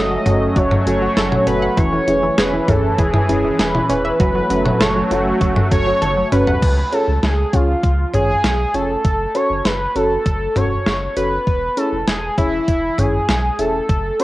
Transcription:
Already playing: F#1 F#3 A3 C#4 D#5
0.11 F#3
0.26 F#1 F#3 C#4 F#4 A4 C#5, closed hi-hat, mid tom
0.49 D#5
0.56 F#1 F#3 C#5, kick, closed hi-hat
0.71 F#3, mid tom
0.86 F#1 F#3 C#4 F#4 A4 C#5, closed hi-hat
1.02 F#3
1.17 F#1 A4, snare, closed hi-hat
1.32 F#3, mid tom
1.47 F#1 C#4 F#4 A4 B4 C#5, closed hi-hat
1.62 F#5
1.77 E1 E3 C#5, kick, closed hi-hat
1.93 E3
2.07 E1 E3 C#4 E4 G#4 C#5, closed hi-hat
2.23 E3
2.38 E1 G#4 B4, snare, closed hi-hat
2.53 E3
2.68 E1 E3 C#4 E4 G#4 A4 C#5, kick, closed hi-hat, mid tom
2.98 E1 E3 G#4, kick, closed hi-hat
3.14 E3, mid tom
3.29 E1 E3 C#4 E4 G#4 B4, closed hi-hat
3.44 E3
3.59 E1 G#4 B4, snare, closed hi-hat
3.75 E3, mid tom
3.89 E1 C#4 E4 G#4 B4 C#5, closed hi-hat
4.05 E5
4.20 F#1 F#3 A3, kick, closed hi-hat
4.35 F#3
4.50 F#1 F#3 C#4 F#4 A4 C#5, closed hi-hat
4.65 F#3, mid tom
4.80 F#1 A4 C#5, snare, closed hi-hat
4.96 F#3
5.11 F#1 F#3 C#4 F#4 A4 C#5, closed hi-hat
5.41 F#1 F#3, kick, closed hi-hat
5.56 F#3, mid tom
5.71 F#1 F#3 C#4 F#4 A4 C#5, kick, closed hi-hat
5.87 F#3
6.02 F#1 A4, closed hi-hat, high tom
6.17 F#3
6.32 F#1 C#4 F#4 A4 B4 C#5, closed hi-hat, mid tom
6.47 F#5, floor tom
6.62 C#2, kick, closed hi-hat, crash
6.92 C#4 F4 G#4 A4 C#5, closed hi-hat
7.08 C#2
7.23 C#2 G#4, snare, closed hi-hat
7.53 C#2 C#4 F4 G#4 C#5, kick, closed hi-hat
7.83 C#2, kick, closed hi-hat
8.14 G#1 C#4 F4 G#4 C#5, closed hi-hat, mid tom
8.44 B1, snare, closed hi-hat
8.74 F1 C#4 F4 G#4 A4 C#5, closed hi-hat
9.05 F#1, kick, closed hi-hat
9.35 C#4 F#4 A4 C#5, closed hi-hat
9.50 F#1
9.65 F#1 B4, snare, closed hi-hat
9.95 F#1 C#4 F#4 A4 C#5, closed hi-hat
10.26 F#1, kick, closed hi-hat
10.56 E1 C#4 F#4 A4 C#5, closed hi-hat, mid tom
10.86 F#1, snare, closed hi-hat
11.17 F#1 C#4 F#4 A4 B4 C#5, closed hi-hat
11.47 E1, kick, closed hi-hat
11.77 C#4 E4 G#4 A4 C#5, closed hi-hat
11.93 E1
12.08 E1 G#4, snare, closed hi-hat
12.38 E1 C#4 E4 G#4 C#5, kick, closed hi-hat
12.68 E1, kick, closed hi-hat
12.98 G#1 C#4 E4 G#4 C#5, closed hi-hat, mid tom
13.29 B1, snare, closed hi-hat
13.59 E1 C#4 E4 G#4 A4 E5, closed hi-hat
13.89 F#1, kick, closed hi-hat
14.20 C#4 F#4 A4 C#5, closed hi-hat

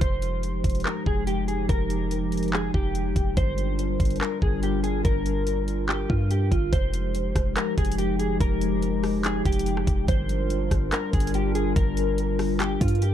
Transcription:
0.01 F1 F3 G#3 D#4 G4 C5, kick, closed hi-hat
0.22 closed hi-hat
0.43 closed hi-hat
0.64 F1, kick, closed hi-hat
0.70 closed hi-hat
0.75 closed hi-hat
0.80 closed hi-hat
0.85 A#4, clap
1.06 F1 G#4, kick
1.27 G4, closed hi-hat
1.48 G#4, closed hi-hat
1.69 F1 A#4, kick, closed hi-hat
1.90 closed hi-hat
2.11 closed hi-hat
2.32 closed hi-hat
2.37 closed hi-hat
2.43 closed hi-hat
2.48 closed hi-hat
2.53 G#4, clap
2.74 F1 G4, kick
2.95 closed hi-hat
3.16 F1, kick, closed hi-hat
3.37 G1 G3 D4 F4 A#4 C5, kick, closed hi-hat
3.58 closed hi-hat
3.79 closed hi-hat
4.00 G1, kick, closed hi-hat
4.05 closed hi-hat
4.10 closed hi-hat
4.16 closed hi-hat
4.21 A#4, clap
4.42 G1 G#4, kick
4.63 G4, closed hi-hat
4.84 G#4, closed hi-hat
5.05 G1 A#4, kick, closed hi-hat
5.26 closed hi-hat
5.47 closed hi-hat
5.68 closed hi-hat
5.89 G4, clap
6.09 G2 F4, kick
6.31 G4, closed hi-hat
6.51 G1 F4, kick, closed hi-hat
6.73 F1 F3 G#3 D#4 G4 C5, kick, closed hi-hat
6.94 closed hi-hat
7.15 closed hi-hat
7.36 F1, kick, cross-stick, closed hi-hat
7.56 A#4, clap, closed hi-hat
7.78 F1 G#4, kick, closed hi-hat
7.85 closed hi-hat
7.92 closed hi-hat
7.98 G4, closed hi-hat
8.19 G#4, closed hi-hat
8.41 F1 A#4, kick, closed hi-hat
8.61 closed hi-hat
8.82 closed hi-hat
9.03 cross-stick, open hi-hat
9.24 G#4, clap, closed hi-hat
9.45 F1 G4, kick, closed hi-hat
9.52 closed hi-hat
9.59 closed hi-hat
9.66 closed hi-hat
9.77 cross-stick
9.87 F1, kick, closed hi-hat
10.08 G1 G3 D4 F4 A#4 C5, kick, closed hi-hat
10.29 closed hi-hat
10.50 closed hi-hat
10.71 G1, kick, cross-stick, closed hi-hat
10.92 A#4, clap, closed hi-hat
11.13 G1 G#4, kick, closed hi-hat
11.20 closed hi-hat
11.27 closed hi-hat
11.34 G4, closed hi-hat
11.55 G#4, closed hi-hat
11.76 G1 A#4, kick, closed hi-hat
11.97 closed hi-hat
12.18 closed hi-hat
12.39 cross-stick, open hi-hat
12.60 G4, clap, closed hi-hat
12.81 G2 F4, kick, closed hi-hat
12.88 closed hi-hat
12.95 closed hi-hat
13.02 G4, closed hi-hat

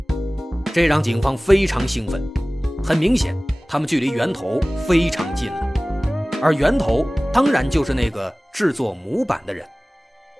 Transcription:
0.09 G#1 C4 D#4 G4 A#4, kick, closed hi-hat
0.37 C4 D#4 G4 A#4, closed hi-hat
0.52 A#1
0.66 snare, clap, closed hi-hat
0.80 G#1
0.94 G#2, closed hi-hat
1.07 C4 D#4 G4 A#4
1.22 kick, closed hi-hat
1.51 G#1, kick, closed hi-hat
1.79 A#1, snare, clap, closed hi-hat
2.07 F1 C4 D#4 G4 A#4, closed hi-hat
2.35 F#1 C#4 F4 G#4 A#4, kick, closed hi-hat
2.63 C#4 F4 G#4 C#5, kick, closed hi-hat
2.78 G#1
2.93 snare, clap, closed hi-hat
3.06 F#1
3.20 F#2 C#4 F4 G#4 A#4, kick, closed hi-hat
3.49 kick, crash
4.07 A#4
4.36 C#5
4.62 G#1 G#3 C4 D#4 G4 A#4 D#5, kick, crash
4.90 G#1, closed hi-hat
5.18 C4 D#4 G4 A#4 G5, snare, clap, closed hi-hat
5.33 A#1
5.47 closed hi-hat
5.61 C2
5.74 C4 D#4 G4 A#4 F5, kick, closed hi-hat
5.89 G#1
6.03 G#2 D#5, kick, closed hi-hat
6.32 C4 D#4 G4 A#4, snare, clap, closed hi-hat
6.60 F1 C#5, closed hi-hat
6.88 F#1 F#3 C#4 F4 G#4 A#4, kick, closed hi-hat
7.17 F#1, kick, closed hi-hat
7.44 C#4 F4 G#4 C#5, snare, clap, closed hi-hat
7.60 G#1
7.74 kick, closed hi-hat
7.88 A#1
8.02 C#4 F4 G#4 A#4, kick, closed hi-hat

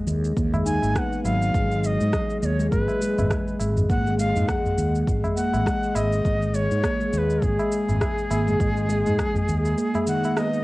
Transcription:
0.07 D#2 G#3, tabla tin, shaker
0.24 shaker
0.37 D#2 A#3, kick, shaker
0.53 G#3, tabla na, tabla ge, shaker
0.65 D#4 G#5, shaker
0.82 G#1, tabla na, shaker
0.94 B3 G#5, kick, cross-stick, shaker
0.98 F#5
1.12 tabla tin, shaker
1.24 G#1 F#3 F5, tabla na, shaker
1.42 shaker
1.54 G#1 G#3, kick, shaker
1.71 shaker
1.81 F5, tabla tin, shaker
1.86 D#5
2.01 G#2, shaker
2.13 G#3, kick, cross-stick, shaker
2.30 shaker
2.41 D#2 A#3 D#5, tabla tin, shaker
2.45 C#5
2.59 G#3, shaker
2.70 G#1 G#3 A#4, kick, shaker
2.81 B4
2.88 tabla na, shaker
3.01 G#3, shaker
3.18 G#1, tabla na, tabla ge, shaker
3.30 kick, cross-stick, tabla na, shaker
3.48 shaker
3.60 G#1 G#3, tabla na, shaker
3.77 tabla ge, shaker
3.90 G#1 A#3 F#5, kick, shaker
4.07 G#3, shaker
4.19 G#3 F5, tabla tin, shaker
4.36 G#2, tabla ge, shaker
4.48 G#3 F#5, kick, cross-stick, shaker
4.65 tabla ge, shaker
4.78 D#2, tabla tin, shaker
4.95 shaker
5.07 G#1 G#3, kick, shaker
5.24 tabla na, tabla ge, shaker
5.36 A#3 F#5, shaker
5.53 G#1 G#3, tabla na, shaker
5.66 G#3, kick, cross-stick, shaker
5.83 tabla tin, shaker
5.95 G#1 G#3 D#5, tabla na, shaker
6.12 shaker
6.25 G#1, kick, shaker
6.42 shaker
6.54 G#3 C#5, tabla tin, shaker
6.71 G#2, shaker
6.84 A#3, kick, cross-stick, shaker
7.00 G#3, shaker
7.13 D#2 G#3 C#5, tabla tin, shaker
7.18 B4
7.30 shaker
7.42 G#1 G#3 G#4, kick, shaker
7.59 tabla na, shaker
7.72 shaker
7.89 G#1, tabla na, tabla ge, shaker
8.01 G#3, kick, cross-stick, tabla na, shaker
8.18 shaker
8.30 G#1 A#3, tabla na, shaker
8.47 G#3, tabla ge, shaker
8.60 G#1 G#3, kick, shaker
8.77 shaker
8.89 G#3, tabla tin, shaker
9.06 G#2, tabla ge, shaker
9.19 kick, cross-stick, shaker
9.35 tabla ge, shaker
9.48 D#2 G#3, tabla tin, shaker
9.65 tabla na, shaker
9.78 A#3, shaker
9.94 G#3, tabla na, tabla ge, shaker
10.07 D#3 F#5, shaker
10.24 A#3, tabla na, tabla tin, shaker
10.37 B3 D#5, cross-stick, shaker
10.54 tabla tin, shaker

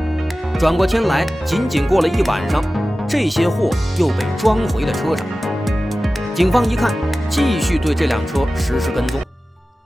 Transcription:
Already playing: D#2 D#3 F#3 A#3 D#4 F#4
0.06 muted clean electric guitar stroke
0.19 F#4 A#4 D#5
0.30 F#4, finger snap, muted clean electric guitar stroke
0.43 D#2, muted clean electric guitar stroke
0.54 D#3 F#3 A#3 F#4 A#4 D#5, kick
0.68 D#2, muted clean electric guitar stroke
0.79 F#4, muted clean electric guitar stroke, kick
0.92 F#4 A#4 D#5
1.03 D#2 D#3 F#3 A#3 F#4 C#5, muted clean electric guitar stroke
1.16 muted clean electric guitar stroke
1.28 finger snap
1.41 D#2 C5, muted clean electric guitar stroke
1.52 F2 C#3 F3 G#3 F4 G#4 A#4 C#5
1.65 muted clean electric guitar stroke
1.76 F4 G#4 C#5, kick, closed hi-hat
1.89 F#4, muted clean electric guitar stroke
2.01 F4, muted clean electric guitar stroke, closed hi-hat
2.14 F4 G#4 C#5, kick, closed hi-hat
2.25 C#3 F3 G#3 F4, finger snap, muted clean electric guitar stroke, closed hi-hat
2.38 F2, muted clean electric guitar stroke
2.49 D#4 F4 G#4 C#5, kick, closed hi-hat
2.63 F2, muted clean electric guitar stroke, closed hi-hat
2.74 G#2 C3 G#3 A#3 D#4
2.99 G#2
3.36 G#2 C3 G#3 A#3 D#4
3.71 F#2 A#2 G#3 C#4 F#4 G#4 A#4, kick, closed hi-hat, crash
3.96 muted clean electric guitar stroke, closed hi-hat
4.09 C#4 G#4 A#4
4.20 C#3 G#3 A#3 C#4 F#4 G#4 A#4, finger snap, closed hi-hat
4.33 muted clean electric guitar stroke
4.45 F#2 C#3 G#3 A#3 F#4, muted clean electric guitar stroke, kick, closed hi-hat
4.57 C#4 G#4 A#4
4.69 muted clean electric guitar stroke, kick, closed hi-hat
4.82 C#3 G#3 A#3 F#4, muted clean electric guitar stroke
4.93 C#4 G#4 A#4, closed hi-hat
5.06 F#2, muted clean electric guitar stroke
5.18 finger snap, muted clean electric guitar stroke, closed hi-hat
5.31 C#4 G#4 A#4
5.42 G#2 C#3 D#3 G#3 C#4 D#4 G#4 C#5 D#5, closed hi-hat
5.55 muted clean electric guitar stroke
5.67 G#4 C#5 D#5, kick, closed hi-hat
5.91 muted clean electric guitar stroke, closed hi-hat
6.04 G#4 C#5 D#5, kick
6.15 D#3 G#3 C#4 G#4 C#5 D#5, finger snap, closed hi-hat
6.28 muted clean electric guitar stroke
6.40 G#2 D#3 G#3 C#4 F4, muted clean electric guitar stroke, kick, closed hi-hat
6.53 G#4 C#5 D#5
6.64 muted clean electric guitar stroke, kick, closed hi-hat
6.77 D#3 G#3 C#4 G#4 C#5 D#5
6.88 G#4 C#5 D#5, closed hi-hat
7.01 D#2, muted clean electric guitar stroke
7.13 finger snap, muted clean electric guitar stroke, closed hi-hat
7.26 muted clean electric guitar stroke
7.37 D#3 G#3 C#4 F#4 G#4 C#5 D#5, closed hi-hat
7.50 G#4 C#5 D#5
7.62 D#2 D#3 A#3 F#4 A#4 D#5, kick, closed hi-hat
7.86 muted clean electric guitar stroke, closed hi-hat
7.99 F#4 A#4 D#5
8.10 F#3 A#3 D#4 F#4 A#4 D#5, finger snap, closed hi-hat
8.24 muted clean electric guitar stroke
8.35 D#2 F#3 A#3 D#4 A#4, muted clean electric guitar stroke, kick, closed hi-hat
8.48 F#4 A#4 D#5
8.60 kick, closed hi-hat
8.72 F#3 A#3 D#4 A#4, muted clean electric guitar stroke
8.84 F#4 A#4 D#5, closed hi-hat
8.97 A#1, muted clean electric guitar stroke
9.08 finger snap, muted clean electric guitar stroke, closed hi-hat

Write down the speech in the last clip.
转过天来，仅仅过了一晚上，这些货又被装回了车上。警方一看，继续对这辆车实施跟踪。